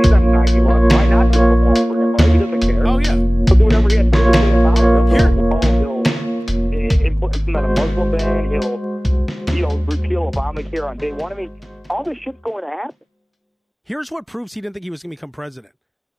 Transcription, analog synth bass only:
\new Staff \with { instrumentName = "Analog synth bass" } { \clef bass \time 4/4 \key bes \minor \tempo 4 = 70 bes,,2 r8 ees,16 r16 f,,4 | bes,,2 f,,8 bes,,16 r8. f,,8 | aes,,2 r8 c,16 r16 ees,4 | aes,,2~ aes,,16 ees,16 r4. | }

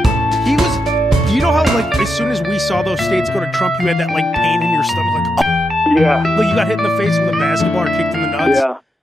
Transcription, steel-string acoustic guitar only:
\new Staff \with { instrumentName = "Steel-string acoustic guitar" } { \clef bass \time 4/4 \key d \minor \tempo 4 = 112 << { <cis' e' a'>8 e'8 a'8 e'8 a'2 | r2. r8 d'8 | r2. r8 g'8 | r4. c'8 <d a d' e'>4. d'8 | } \\ { a,4 cis'4 a,4 bes,8 cis8 | d,4 a,8 bes,8 c4 e4 | bes,4 g,8 f,8 e,4 e4 | a,4 e4 f,4 d4 | } >> }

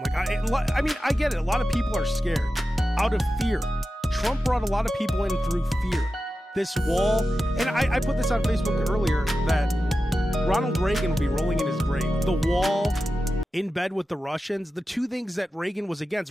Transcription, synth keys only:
\new Staff \with { instrumentName = "Synth keys" } { \time 4/4 \key ees \minor \tempo 4 = 143 r1 | r1 | r1 | r1 |
<ees ges bes ges' bes'>4. <ees ges bes ges' bes'>4 <ees ges bes ges' bes'>4. | <ees ges bes ges' bes'>8. <ees ges bes ges' aes'>4.~ <ees ges bes ges' aes'>16 r4. | <ees ges bes ges' bes'>4. <ees ges bes ges' bes'>4 <ees ges bes ges' aes'>4. | <ees ges bes ges' bes'>8. <ees ges bes ges' bes'>4.~ <ees ges bes ges' bes'>16 r4. | }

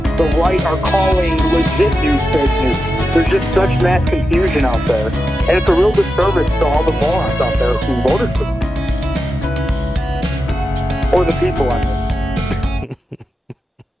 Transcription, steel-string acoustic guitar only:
\new Staff \with { instrumentName = "Steel-string acoustic guitar" } { \time 4/4 \key cis \minor \tempo 4 = 112 r16 cis'16 r16 e'16 dis'16 r8 cis'16 r8 b8 cis'16 r16 fis'16 r16 | r16 cis'16 r16 fis'16 e'16 r8 cis'16 r8 b8 cis'16 r16 dis'16 r16 | r16 cis'16 r16 e'16 dis'16 r8 cis'16 r8 b8 cis'16 r16 e'16 r16 | r16 cis'16 r16 fis'16 e'16 r8 cis'16 r8 b8 cis'16 r16 e'16 r16 |
r16 cis'16 r16 e'16 dis'16 r8 cis'16 r8 b8 cis'16 r16 fis'16 r16 | r16 cis'16 r16 fis'16 e'16 r8 cis'16 r8 cis'8 a16 r16 cis'16 r16 | }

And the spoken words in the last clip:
the right are calling legit news fake news. There's just such mass confusion out there, and it's a real disservice to all the morons out there who voted for them, or the people. I mean,